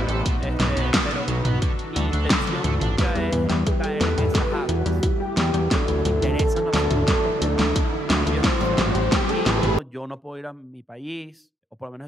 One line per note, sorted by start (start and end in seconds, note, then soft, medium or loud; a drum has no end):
0.00 0.23 A3 medium
0.00 0.23 E4 medium
0.00 0.23 G4 medium
0.00 1.58 B4 medium
0.00 0.23 C5 medium
0.09 0.23 A1 medium
0.09 0.21 A4 medium
0.09 closed hi-hat medium
0.26 0.34 B2 medium
0.26 1.61 D#4 medium
0.26 2.96 F#4 medium
0.26 kick loud
0.26 closed hi-hat medium
0.43 0.57 B1 medium
0.43 closed hi-hat soft
0.60 0.74 B1 medium
0.60 0.68 B2 medium
0.60 snare medium
0.60 closed hi-hat medium
0.60 mid tom medium
0.77 0.91 B1 medium
0.77 0.90 B3 loud
0.77 closed hi-hat medium
0.94 1.02 B2 medium
0.94 kick loud
0.94 snare loud
0.94 closed hi-hat medium
1.11 1.24 B2 medium
1.11 closed hi-hat soft
1.28 1.42 B1 medium
1.28 1.36 F#3 medium
1.28 closed hi-hat medium
1.45 1.59 B1 medium
1.45 1.58 B3 medium
1.45 closed hi-hat medium
1.45 mid tom loud
1.62 1.70 D3 medium
1.62 2.97 D4 medium
1.62 2.97 A4 medium
1.62 kick loud
1.62 closed hi-hat medium
1.79 closed hi-hat soft
1.96 2.10 D2 medium
1.96 2.05 D3 medium
1.96 closed hi-hat medium
1.96 high tom medium
2.13 2.28 D2 medium
2.13 2.26 D4 loud
2.13 closed hi-hat medium
2.30 2.39 D3 medium
2.30 kick loud
2.30 snare loud
2.30 closed hi-hat medium
2.30 mid tom medium
2.47 2.60 D3 medium
2.47 closed hi-hat soft
2.47 mid tom medium
2.64 2.79 D2 loud
2.64 2.73 A3 medium
2.64 closed hi-hat medium
2.64 mid tom medium
2.81 2.96 A1 medium
2.81 2.94 D4 medium
2.81 closed hi-hat medium
2.81 mid tom medium
2.98 3.15 E3 medium
2.98 5.68 G3 medium
2.98 3.97 G3 medium
2.98 5.68 B3 medium
2.98 3.97 B3 medium
2.98 8.40 E4 medium
2.98 3.97 E4 medium
2.98 3.68 B4 loud
2.98 3.97 B4 medium
2.98 kick loud
2.98 snare soft
2.98 closed hi-hat medium
2.98 riser medium
3.15 3.30 E2 medium
3.15 3.23 G3 loud
3.15 closed hi-hat soft
3.32 3.47 E2 medium
3.32 3.49 B3 medium
3.32 closed hi-hat medium
3.32 mid tom medium
3.49 3.64 E2 medium
3.49 3.63 G3 loud
3.49 snare soft
3.49 closed hi-hat medium
3.67 3.80 E3 loud
3.67 3.85 G4 loud
3.67 kick loud
3.67 closed hi-hat medium
3.84 3.97 G3 medium
3.84 4.36 A4 loud
3.84 closed hi-hat soft
4.01 4.15 E2 medium
4.01 4.65 G3 medium
4.01 4.17 B3 medium
4.01 4.65 B3 medium
4.01 4.65 E4 medium
4.01 4.65 B4 loud
4.01 snare soft
4.01 closed hi-hat medium
4.18 4.32 E2 medium
4.18 4.26 G3 medium
4.18 closed hi-hat medium
4.18 mid tom medium
4.35 4.51 E3 medium
4.35 4.51 B4 loud
4.35 kick loud
4.35 snare medium
4.35 closed hi-hat medium
4.52 4.60 G3 loud
4.52 5.05 F#4 loud
4.69 4.83 E2 medium
4.69 5.67 G3 medium
4.69 4.85 B3 medium
4.69 5.67 B3 medium
4.69 5.67 E4 medium
4.69 5.67 B4 medium
4.69 closed hi-hat medium
4.86 5.00 E2 medium
4.86 4.99 G3 loud
4.86 closed hi-hat medium
5.03 5.16 E3 loud
5.03 5.20 G4 medium
5.03 kick loud
5.03 closed hi-hat medium
5.20 5.33 G3 medium
5.20 5.73 G4 loud
5.37 5.51 E2 loud
5.37 5.53 B3 medium
5.37 snare medium
5.37 closed hi-hat medium
5.54 5.68 E2 medium
5.54 5.62 G3 medium
5.54 closed hi-hat medium
5.71 5.87 D3 medium
5.71 8.41 D3 medium
5.71 6.69 F#3 medium
5.71 8.41 D4 medium
5.71 6.69 D4 medium
5.71 6.69 E4 medium
5.71 8.41 F#4 medium
5.71 8.41 A4 medium
5.71 8.10 A4 loud
5.71 6.69 A4 medium
5.71 kick loud
5.71 snare medium
5.71 closed hi-hat medium
5.88 6.03 D2 medium
5.88 5.96 E3 loud
5.88 closed hi-hat soft
6.05 6.20 D2 medium
6.05 6.21 F#3 medium
6.05 closed hi-hat medium
6.05 mid tom medium
6.22 6.37 D2 medium
6.22 6.36 E3 loud
6.22 closed hi-hat medium
6.39 6.53 D3 loud
6.39 kick loud
6.39 closed hi-hat medium
6.56 6.70 E3 medium
6.56 closed hi-hat soft
6.73 6.88 D2 medium
6.73 6.90 F#3 medium
6.73 7.38 F#3 loud
6.73 7.38 D4 medium
6.73 7.38 E4 medium
6.73 7.38 A4 loud
6.73 snare medium
6.73 closed hi-hat medium
6.90 7.05 D2 medium
6.90 6.98 E3 medium
6.90 closed hi-hat medium
6.90 mid tom medium
7.07 7.24 D3 medium
7.07 kick loud
7.07 snare medium
7.07 closed hi-hat medium
7.25 7.33 E3 loud
7.42 7.56 D2 medium
7.42 8.40 F#3 medium
7.42 7.58 F#3 medium
7.42 8.40 D4 medium
7.42 8.40 E4 medium
7.42 8.40 A4 medium
7.42 closed hi-hat medium
7.59 7.73 D2 medium
7.59 7.72 E3 loud
7.59 snare medium
7.59 closed hi-hat medium
7.76 7.89 D3 loud
7.76 kick loud
7.76 closed hi-hat medium
7.93 8.06 E3 medium
8.10 8.24 D2 loud
8.10 8.26 F#3 medium
8.10 snare medium
8.10 closed hi-hat medium
8.27 8.41 D2 medium
8.27 8.35 E3 medium
8.27 closed hi-hat medium
8.44 8.60 E3 medium
8.44 9.42 G3 medium
8.44 9.79 A3 medium
8.44 9.42 C4 medium
8.44 9.79 C4 medium
8.44 9.42 E4 medium
8.44 9.79 G4 medium
8.44 9.42 A4 medium
8.44 9.08 C5 loud
8.44 kick loud
8.44 snare medium
8.44 closed hi-hat medium
8.61 8.75 A1 medium
8.61 8.69 G3 loud
8.61 closed hi-hat soft
8.78 8.92 A1 medium
8.78 8.94 A3 medium
8.78 snare medium
8.78 closed hi-hat medium
8.78 mid tom medium
8.95 9.09 A1 medium
8.95 9.08 G3 loud
8.95 closed hi-hat medium
9.12 9.25 E3 loud
9.12 9.30 G4 medium
9.12 kick loud
9.12 snare medium
9.12 closed hi-hat medium
9.29 9.42 G3 medium
9.29 9.47 A4 medium
9.29 closed hi-hat soft
9.46 9.61 A1 medium
9.46 9.79 G3 loud
9.46 9.62 A3 medium
9.46 9.79 C4 medium
9.46 9.79 E4 medium
9.46 9.79 A4 loud
9.46 9.79 B4 loud
9.46 snare medium
9.46 closed hi-hat medium
9.63 9.78 A1 medium
9.63 9.71 G3 medium
9.63 closed hi-hat medium
9.63 mid tom medium